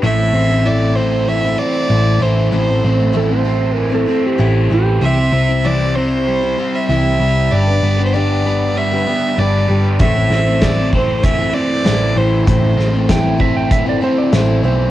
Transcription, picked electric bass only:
X:1
M:4/4
L:1/8
Q:1/4=96
K:Am
V:1 name="Picked electric bass" clef=bass
A,,, A,,,4 z A,,, A,,, | A,,, A,,,4 z A,,, A,,, | C,, C,,4 z C,, C,, | G,,, G,,,4 z G,,, G,,, |
A,,, A,,,4 z A,,, A,,, | A,,, A,,,4 z A,,, B,,, |]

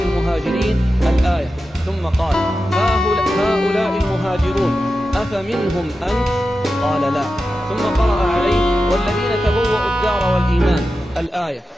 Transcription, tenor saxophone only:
X:1
M:4/4
L:1/8
Q:"Swing" 1/4=106
K:Ablyd
V:1 name="Tenor saxophone"
G2 z6 | _F ^F2 G2 _F D _D- | _D3 z2 =B,2 D- | _D E _C E F3 A- |
A2 z6 |]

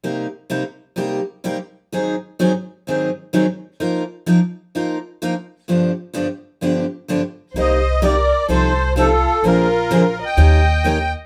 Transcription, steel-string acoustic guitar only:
X:1
M:4/4
L:1/8
Q:"Swing" 1/4=128
K:Cm
V:1 name="Steel-string acoustic guitar"
[C,G,B,EG] z [C,G,B,EG] z [C,G,B,EG] z [C,G,B,EG] z | [A,,E,_G,CEA] z [A,,E,G,CEA] z [A,,E,G,CEA] z [A,,E,G,CEA] z | [F,B,EFB] z [F,B,EFB] z [F,B,EFB] z [F,B,EFB] z | [G,,D,F,=B,DG] z [G,,D,F,B,DG] z [G,,D,F,B,DG] z [G,,D,F,B,DG] z |
[C,G,B,EG] z [C,G,B,EG] z [C,F,CE=A] z [C,F,CEA] z | [D,F,B,DA] z [D,F,B,DA] z [E,B,_DGB] z [E,B,DGB] z |]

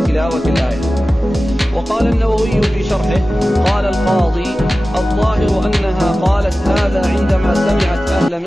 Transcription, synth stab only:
X:1
M:4/4
L:1/16
Q:"Swing 16ths" 1/4=116
K:C#m
V:1 name="Synth stab" clef=bass
z3 [E,G,B,C]6 [E,G,B,C] [E,G,B,C] z4 [E,G,B,C] | z3 [B,,D,F,G,]6 [B,,D,F,G,] [B,,D,F,G,] z4 [B,,D,F,G,] | z3 [B,,D,F,G,]6 [B,,D,F,G,] [B,,D,F,G,] z3 [E,G,B,E]2- | [E,G,B,E]3 [E,G,B,C]6 [E,G,B,C] [E,G,B,C] z4 [E,G,B,C] |]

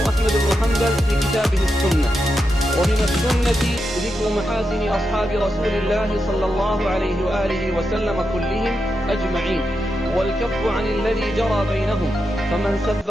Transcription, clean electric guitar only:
X:1
M:4/4
L:1/8
Q:1/4=129
K:Fm
V:1 name="Clean electric guitar"
z8 | z8 | [A,EFc]4- [A,EFc] [A,EFc]3 | [A,EFc]4- [A,EFc] [A,EFc]3 |
[G,C=Ec]4- [G,CEc] [G,CEc]3 | [G,C=Ec]4- [G,CEc] [G,CEc]3 | [A,,A,CEc]4- [A,,A,CEc] [A,,A,CEc]3 |]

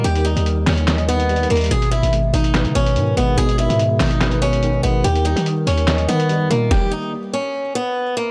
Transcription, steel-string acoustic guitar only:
X:1
M:4/4
L:1/8
Q:1/4=144
K:G#m
V:1 name="Steel-string acoustic guitar"
=G D z C2 B,2 A, | G E z D2 C2 B, | G E z D2 C2 B, | =G D z C2 B,2 A, |
=G D z C2 B,2 A, |]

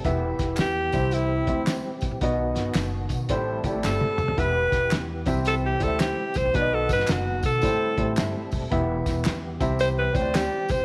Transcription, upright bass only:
X:1
M:4/4
L:1/16
Q:"Swing" 1/4=111
K:Em
V:1 name="Upright bass" clef=bass
E,,,2 E,,,2 E,,2 C,,4 D,,3 z C,, ^A,,, | B,,,2 G,,,2 F,,,2 B,,2 A,,,2 A,,,2 G,,, z E,,, ^D,,, | E,,,2 E,,,2 E,,2 C,,4 D,,3 z C,, ^A,,, | B,,,2 G,,,2 F,,,2 B,,2 A,,, z A,,,2 G,,, z E,,, ^D,,, |
E,,,2 E,,,2 E,,2 C,,4 D,,3 z C,, ^A,,, |]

